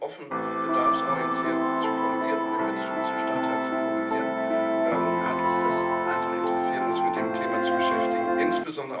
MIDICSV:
0, 0, Header, 1, 7, 480
1, 0, Start_track
1, 0, Key_signature, 0, "minor"
1, 0, Tempo, 762389
1, 191, Time_signature, 3, 2, 24, 8
1, 2587, Tempo, 817439
1, 3067, Tempo, 763359
1, 3547, Tempo, 743494
1, 5450, End_track
2, 0, Start_track
2, 0, Title_t, "Flute section"
2, 0, Program_c, 0, 73
2, 190, Note_on_c, 0, 86, 64
2, 888, Note_off_c, 0, 86, 0
2, 913, Note_on_c, 0, 84, 47
2, 1148, Note_on_c, 0, 83, 60
2, 1152, Note_off_c, 0, 84, 0
2, 1627, Note_off_c, 0, 83, 0
2, 1631, Note_on_c, 0, 81, 62
2, 2395, Note_off_c, 0, 81, 0
2, 2589, Note_on_c, 0, 76, 59
2, 3058, Note_off_c, 0, 76, 0
2, 3064, Note_on_c, 0, 83, 67
2, 3785, Note_off_c, 0, 83, 0
2, 3786, Note_on_c, 0, 81, 52
2, 4029, Note_off_c, 0, 81, 0
2, 4031, Note_on_c, 0, 79, 64
2, 4499, Note_on_c, 0, 77, 78
2, 4509, Note_off_c, 0, 79, 0
2, 5444, Note_off_c, 0, 77, 0
2, 5450, End_track
3, 0, Start_track
3, 0, Title_t, "Oboe"
3, 0, Program_c, 1, 68
3, 196, Note_on_c, 1, 69, 37
3, 1606, Note_off_c, 1, 69, 0
3, 1624, Note_on_c, 1, 69, 43
3, 2566, Note_off_c, 1, 69, 0
3, 2590, Note_on_c, 1, 69, 41
3, 3059, Note_off_c, 1, 69, 0
3, 3065, Note_on_c, 1, 69, 43
3, 4309, Note_off_c, 1, 69, 0
3, 4509, Note_on_c, 1, 72, 45
3, 5442, Note_off_c, 1, 72, 0
3, 5450, End_track
4, 0, Start_track
4, 0, Title_t, "Clarinet"
4, 0, Program_c, 2, 71
4, 199, Note_on_c, 2, 64, 36
4, 1607, Note_off_c, 2, 64, 0
4, 1633, Note_on_c, 2, 64, 36
4, 2571, Note_off_c, 2, 64, 0
4, 2587, Note_on_c, 2, 64, 39
4, 3060, Note_on_c, 2, 65, 42
4, 3069, Note_off_c, 2, 64, 0
4, 4332, Note_off_c, 2, 65, 0
4, 4505, Note_on_c, 2, 65, 48
4, 5440, Note_off_c, 2, 65, 0
4, 5450, End_track
5, 0, Start_track
5, 0, Title_t, "Grand piano"
5, 0, Program_c, 3, 0
5, 196, Note_on_c, 3, 33, 42
5, 325, Control_c, 3, 64, 127
5, 431, Note_on_c, 3, 64, 34
5, 674, Note_on_c, 3, 40, 34
5, 816, Note_off_c, 3, 64, 0
5, 908, Note_on_c, 3, 64, 35
5, 1056, Note_off_c, 3, 40, 0
5, 1155, Note_on_c, 3, 69, 34
5, 1292, Note_off_c, 3, 64, 0
5, 1388, Note_on_c, 3, 64, 35
5, 1535, Note_off_c, 3, 69, 0
5, 1606, Note_off_c, 3, 33, 0
5, 1628, Note_off_c, 3, 64, 0
5, 1631, Note_on_c, 3, 36, 40
5, 1641, Control_c, 3, 64, 0
5, 1746, Control_c, 3, 64, 127
5, 1864, Note_on_c, 3, 64, 36
5, 2106, Note_on_c, 3, 48, 35
5, 2248, Note_off_c, 3, 64, 0
5, 2341, Note_on_c, 3, 64, 38
5, 2490, Note_off_c, 3, 48, 0
5, 2585, Note_on_c, 3, 69, 36
5, 2726, Note_off_c, 3, 64, 0
5, 2818, Note_on_c, 3, 64, 36
5, 2971, Note_off_c, 3, 69, 0
5, 3045, Note_off_c, 3, 36, 0
5, 3060, Note_on_c, 3, 41, 47
5, 3063, Note_off_c, 3, 64, 0
5, 3079, Control_c, 3, 64, 0
5, 3188, Control_c, 3, 64, 127
5, 3303, Note_on_c, 3, 65, 39
5, 3544, Note_on_c, 3, 48, 37
5, 3686, Note_off_c, 3, 65, 0
5, 3782, Note_on_c, 3, 65, 38
5, 3931, Note_off_c, 3, 48, 0
5, 4029, Note_on_c, 3, 69, 42
5, 4173, Note_off_c, 3, 65, 0
5, 4262, Note_on_c, 3, 65, 39
5, 4413, Note_off_c, 3, 69, 0
5, 4479, Note_off_c, 3, 41, 0
5, 4498, Note_on_c, 3, 45, 48
5, 4504, Note_off_c, 3, 65, 0
5, 4519, Control_c, 3, 64, 0
5, 4637, Control_c, 3, 64, 127
5, 4740, Note_on_c, 3, 65, 43
5, 4980, Note_on_c, 3, 57, 44
5, 5126, Note_off_c, 3, 65, 0
5, 5216, Note_on_c, 3, 65, 39
5, 5368, Note_off_c, 3, 57, 0
5, 5450, Note_off_c, 3, 45, 0
5, 5450, Note_off_c, 3, 65, 0
5, 5450, End_track
6, 0, Start_track
6, 0, Title_t, "Bassoon"
6, 0, Program_c, 4, 70
6, 190, Note_on_c, 4, 60, 41
6, 1603, Note_off_c, 4, 60, 0
6, 1629, Note_on_c, 4, 60, 41
6, 2569, Note_off_c, 4, 60, 0
6, 2587, Note_on_c, 4, 60, 37
6, 3057, Note_off_c, 4, 60, 0
6, 3063, Note_on_c, 4, 60, 44
6, 4308, Note_off_c, 4, 60, 0
6, 4505, Note_on_c, 4, 60, 51
6, 5440, Note_off_c, 4, 60, 0
6, 5450, End_track
7, 0, Start_track
7, 0, Title_t, "French horn section"
7, 0, Program_c, 5, 60
7, 195, Note_on_c, 5, 60, 40
7, 196, Note_on_c, 5, 64, 39
7, 1605, Note_off_c, 5, 60, 0
7, 1630, Note_on_c, 5, 57, 41
7, 3046, Note_off_c, 5, 64, 0
7, 3071, Note_on_c, 5, 65, 45
7, 4401, Note_off_c, 5, 57, 0
7, 4511, Note_on_c, 5, 60, 48
7, 5450, Note_off_c, 5, 60, 0
7, 5450, Note_off_c, 5, 65, 0
7, 5450, End_track
0, 0, End_of_file